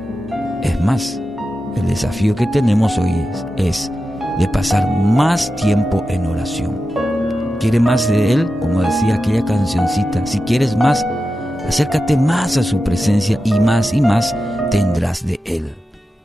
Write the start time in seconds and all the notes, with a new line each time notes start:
Already playing: C#2 G#2 A#2 C#5
0.09 G#2
0.31 C#3 F5
0.59 C3
0.85 C#3
1.13 G#3
1.38 C#2 A#5
1.67 G#2
1.92 A#2
2.16 G#2
2.38 C#3 G#5
2.64 C3
2.84 C#3 F#5
3.10 G#3
3.33 C2
3.54 C3
3.77 C#3
4.01 C3
4.21 D#3 G#5
4.47 C#3
4.71 D#3 F#5
4.95 G#3
5.16 C2 F5
5.40 C3
5.62 C#3 D#5
5.85 C3
6.08 D#3
6.29 C#3
6.53 D#3
6.75 G#3
6.96 D#2 C#5
7.20 A#2
7.43 C3
7.65 A#2
7.86 D#3 D#5
8.12 C#3
8.34 D#3
8.61 A#3
8.84 D#2 G#5
9.09 C3
9.32 C#3
9.56 C3
9.78 D#3 F#5
10.05 C#3
10.31 D#3
10.54 C4
10.81 F1 F#5
11.10 F2
11.37 F#2
11.64 F2
11.90 C#3 F5
12.18 C3
12.45 C#3
12.74 A#3
13.01 F1
13.29 C2
13.51 C#2 D#5
13.79 C2
14.04 C3 F5
14.32 A#2
14.59 C3 D#5
14.88 C4